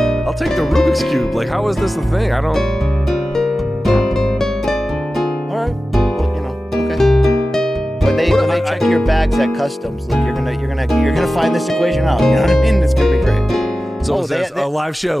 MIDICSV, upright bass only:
0, 0, Header, 1, 2, 480
1, 0, Start_track
1, 0, Key_signature, -4, "minor"
1, 0, Tempo, 521286
1, 658, Time_signature, 4, 2, 24, 8
1, 13045, End_track
2, 0, Start_track
2, 0, Title_t, "Upright bass"
2, 0, Program_c, 0, 32
2, 0, Note_on_c, 0, 34, 84
2, 620, Note_off_c, 0, 34, 0
2, 655, Note_on_c, 0, 38, 89
2, 880, Note_off_c, 0, 38, 0
2, 1375, Note_on_c, 0, 33, 72
2, 1600, Note_off_c, 0, 33, 0
2, 1629, Note_on_c, 0, 33, 88
2, 1736, Note_off_c, 0, 33, 0
2, 1865, Note_on_c, 0, 33, 85
2, 2546, Note_off_c, 0, 33, 0
2, 2585, Note_on_c, 0, 37, 77
2, 2806, Note_off_c, 0, 37, 0
2, 3304, Note_on_c, 0, 32, 86
2, 3525, Note_off_c, 0, 32, 0
2, 3546, Note_on_c, 0, 32, 101
2, 3655, Note_off_c, 0, 32, 0
2, 3783, Note_on_c, 0, 32, 80
2, 4465, Note_off_c, 0, 32, 0
2, 4502, Note_on_c, 0, 38, 84
2, 4725, Note_off_c, 0, 38, 0
2, 5217, Note_on_c, 0, 44, 79
2, 5442, Note_off_c, 0, 44, 0
2, 5461, Note_on_c, 0, 31, 101
2, 5572, Note_off_c, 0, 31, 0
2, 5697, Note_on_c, 0, 38, 81
2, 6381, Note_off_c, 0, 38, 0
2, 6418, Note_on_c, 0, 36, 91
2, 6642, Note_off_c, 0, 36, 0
2, 7138, Note_on_c, 0, 43, 80
2, 7362, Note_off_c, 0, 43, 0
2, 7373, Note_on_c, 0, 43, 97
2, 7487, Note_off_c, 0, 43, 0
2, 7620, Note_on_c, 0, 43, 77
2, 8303, Note_off_c, 0, 43, 0
2, 8338, Note_on_c, 0, 30, 87
2, 8562, Note_off_c, 0, 30, 0
2, 9068, Note_on_c, 0, 37, 79
2, 9286, Note_off_c, 0, 37, 0
2, 9298, Note_on_c, 0, 37, 95
2, 9410, Note_off_c, 0, 37, 0
2, 9536, Note_on_c, 0, 37, 85
2, 10220, Note_off_c, 0, 37, 0
2, 10265, Note_on_c, 0, 29, 75
2, 10485, Note_off_c, 0, 29, 0
2, 10973, Note_on_c, 0, 36, 85
2, 11198, Note_off_c, 0, 36, 0
2, 11219, Note_on_c, 0, 36, 98
2, 11329, Note_off_c, 0, 36, 0
2, 11455, Note_on_c, 0, 36, 82
2, 12138, Note_off_c, 0, 36, 0
2, 12174, Note_on_c, 0, 32, 85
2, 12398, Note_off_c, 0, 32, 0
2, 12891, Note_on_c, 0, 39, 82
2, 13045, Note_off_c, 0, 39, 0
2, 13045, End_track
0, 0, End_of_file